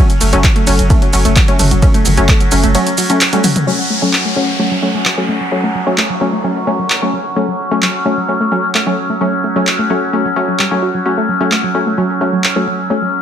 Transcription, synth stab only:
0.00 0.11 F#3 medium
0.00 0.11 A3 medium
0.00 0.11 C#4 loud
0.33 0.45 F#3 medium
0.33 0.45 A3 medium
0.33 0.45 C#4 loud
0.67 0.87 F#3 medium
0.67 0.87 A3 medium
0.67 0.87 C#4 loud
0.90 1.10 F#3 medium
0.90 1.10 A3 medium
0.90 1.10 C#4 medium
1.13 1.34 F#3 medium
1.13 1.34 A3 medium
1.13 1.34 C#4 medium
1.48 1.69 F#3 medium
1.48 1.69 A3 medium
1.48 1.69 C#4 loud
1.82 1.96 F#3 medium
1.82 1.96 A3 medium
1.82 1.96 C#4 loud
2.17 2.30 F#3 medium
2.17 2.30 A3 medium
2.17 2.30 C#4 loud
2.52 2.71 F#3 medium
2.52 2.71 A3 medium
2.52 2.71 C#4 loud
2.75 2.95 F#3 medium
2.75 2.95 A3 medium
2.75 2.95 C#4 medium
3.10 3.22 F#3 medium
3.10 3.22 A3 medium
3.10 3.22 C#4 medium
3.33 3.45 F#3 medium
3.33 3.45 A3 medium
3.33 3.45 C#4 medium
3.67 3.80 F#3 medium
3.67 3.80 A3 medium
3.67 3.80 C#4 medium
4.02 4.15 F#3 medium
4.02 4.15 A3 medium
4.02 4.15 C#4 loud
4.36 4.56 F#3 medium
4.36 4.56 A3 medium
4.36 4.56 C#4 loud
4.59 4.79 F#3 medium
4.59 4.79 A3 medium
4.59 4.79 C#4 medium
4.83 5.03 F#3 medium
4.83 5.03 A3 medium
4.83 5.03 C#4 medium
5.18 5.38 F#3 medium
5.18 5.38 A3 medium
5.18 5.38 C#4 medium
5.52 5.65 F#3 medium
5.52 5.65 A3 medium
5.52 5.65 C#4 medium
5.87 5.99 F#3 medium
5.87 5.99 A3 medium
5.87 5.99 C#4 loud
6.21 6.41 F#3 medium
6.21 6.41 A3 medium
6.21 6.41 C#4 loud
6.44 6.64 F#3 medium
6.44 6.64 A3 medium
6.44 6.64 C#4 medium
6.67 6.88 F#3 medium
6.67 6.88 A3 medium
6.67 6.88 C#4 medium
7.02 7.23 F#3 medium
7.02 7.23 A3 medium
7.02 7.23 C#4 medium
7.36 7.50 F#3 medium
7.36 7.50 A3 medium
7.36 7.50 C#4 medium
7.71 7.84 F#3 medium
7.71 7.84 A3 medium
7.71 7.84 C#4 loud
8.05 8.25 F#3 medium
8.05 8.25 A3 medium
8.05 8.25 C#4 loud
8.29 8.48 F#3 medium
8.29 8.48 A3 medium
8.29 8.48 C#4 medium
8.52 8.72 F#3 medium
8.52 8.72 A3 medium
8.52 8.72 C#4 medium
8.87 9.07 F#3 medium
8.87 9.07 A3 medium
8.87 9.07 C#4 medium
9.21 9.34 F#3 medium
9.21 9.34 A3 medium
9.21 9.34 C#4 medium
9.56 9.68 F#3 medium
9.56 9.68 A3 medium
9.56 9.69 C#4 loud
9.90 10.10 F#3 medium
9.90 10.10 A3 medium
9.90 10.10 C#4 loud
10.13 10.33 F#3 medium
10.13 10.33 A3 medium
10.13 10.33 C#4 medium
10.36 10.57 F#3 medium
10.36 10.57 A3 medium
10.36 10.57 C#4 medium
10.71 10.92 F#3 medium
10.71 10.92 A3 medium
10.71 10.92 C#4 medium
11.06 11.19 F#3 medium
11.06 11.19 A3 medium
11.06 11.19 C#4 medium
11.40 11.53 F#3 medium
11.40 11.53 A3 medium
11.40 11.53 C#4 loud
11.75 11.94 F#3 medium
11.75 11.94 A3 medium
11.75 11.94 C#4 loud
11.98 12.18 F#3 medium
11.98 12.18 A3 medium
11.98 12.18 C#4 medium
12.21 12.42 F#3 medium
12.21 12.42 A3 medium
12.21 12.42 C#4 medium
12.56 12.77 F#3 medium
12.56 12.77 A3 medium
12.56 12.77 C#4 medium
12.90 13.03 F#3 medium
12.90 13.03 A3 medium
12.90 13.03 C#4 medium

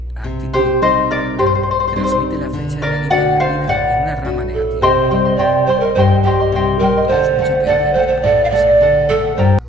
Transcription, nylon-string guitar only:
0.24 1.35 C3 soft
0.82 1.37 G3 soft
0.82 1.37 C4 soft
0.82 1.37 D#4 soft
1.39 2.50 G2 soft
1.96 2.51 G3 soft
1.96 2.51 C4 soft
1.96 2.52 D#4 soft
2.53 3.64 D3 soft
3.10 3.66 A3 soft
3.10 3.66 D4 soft
3.10 3.66 F#4 soft
3.67 4.78 A2 soft
4.25 4.80 A3 soft
4.25 4.80 D4 soft
4.25 4.80 F#4 soft
4.82 5.38 C3 soft
5.11 5.39 G3 soft
5.39 5.67 C3 soft
5.68 5.95 G3 soft
5.96 7.07 G2 medium
6.24 6.52 G3 medium
6.52 6.80 C3 medium
6.80 7.08 G3 soft
7.10 7.65 D3 medium
7.39 7.66 A3 medium
7.67 7.94 D3 soft
7.95 8.23 A3 soft
8.24 9.34 A2 medium
8.52 8.80 A3 medium
8.81 9.08 D3 soft
9.10 9.37 A3 soft
9.38 9.59 G2 medium

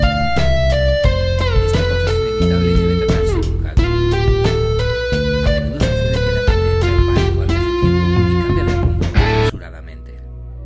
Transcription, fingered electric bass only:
0.00 0.25 D2 medium
0.36 0.93 C2 medium
1.05 2.17 F1 medium
2.40 2.97 F2 medium
3.08 3.65 E1 medium
3.77 4.89 D1 medium
5.12 5.68 D2 medium
5.80 6.36 D1 medium
6.48 7.60 F1 medium
7.83 8.39 F2 medium
8.51 9.07 F1 medium
9.17 9.50 D1 medium

